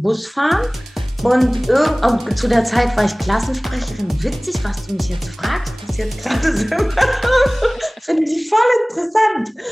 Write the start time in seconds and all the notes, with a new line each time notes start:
0.51 kick, closed hi-hat, mid tom, ride, shaker
0.64 closed hi-hat
0.74 snare, mid tom, open hi-hat, shaker
0.86 closed hi-hat
0.96 kick, snare, closed hi-hat, mid tom, ride, shaker
1.08 closed hi-hat
1.18 mid tom, open hi-hat, shaker
1.31 closed hi-hat
1.41 kick, closed hi-hat, mid tom, ride, shaker
1.53 snare, closed hi-hat
1.64 mid tom, open hi-hat, shaker
1.75 closed hi-hat
1.86 kick, snare, clap, closed hi-hat, mid tom, ride, shaker
1.98 closed hi-hat
2.08 mid tom, open hi-hat, shaker
2.20 snare, closed hi-hat
2.31 kick, closed hi-hat, mid tom, open hi-hat, ride
2.43 closed hi-hat
2.53 mid tom, open hi-hat, shaker
2.65 closed hi-hat
2.75 kick, snare, closed hi-hat, mid tom, ride, shaker
2.87 closed hi-hat
2.98 snare, mid tom, open hi-hat, shaker
3.10 closed hi-hat
3.20 kick, snare, closed hi-hat, mid tom, ride, shaker
3.32 snare, closed hi-hat
3.42 kick, snare, mid tom, open hi-hat, shaker
3.55 closed hi-hat
3.65 kick, snare, clap, closed hi-hat, mid tom, ride, shaker
3.77 closed hi-hat
3.88 mid tom, open hi-hat, shaker
3.99 closed hi-hat
4.10 kick, closed hi-hat, mid tom, ride, shaker
4.22 closed hi-hat
4.32 snare, mid tom, open hi-hat, shaker
4.44 closed hi-hat
4.54 kick, snare, closed hi-hat, mid tom, ride, shaker
4.67 closed hi-hat
4.77 mid tom, open hi-hat, shaker
4.89 closed hi-hat
4.99 kick, closed hi-hat, mid tom, ride, shaker
5.11 snare, closed hi-hat
5.21 mid tom, open hi-hat, shaker
5.34 closed hi-hat
5.44 kick, snare, clap, closed hi-hat, mid tom, ride, shaker
5.56 closed hi-hat
5.66 mid tom, open hi-hat, shaker
5.78 snare, closed hi-hat
5.89 kick, closed hi-hat, mid tom, open hi-hat, ride
6.01 closed hi-hat
6.11 mid tom, open hi-hat, shaker
6.23 closed hi-hat
6.34 kick, snare, closed hi-hat, mid tom, ride, shaker
6.46 closed hi-hat
6.56 mid tom, open hi-hat, shaker
6.67 closed hi-hat
6.79 kick, closed hi-hat, mid tom, ride, shaker
6.90 snare, closed hi-hat
7.01 kick, snare, mid tom, open hi-hat, shaker
7.13 closed hi-hat
7.23 kick, snare, clap, closed hi-hat, mid tom, ride, shaker
7.35 closed hi-hat
7.46 kick, crash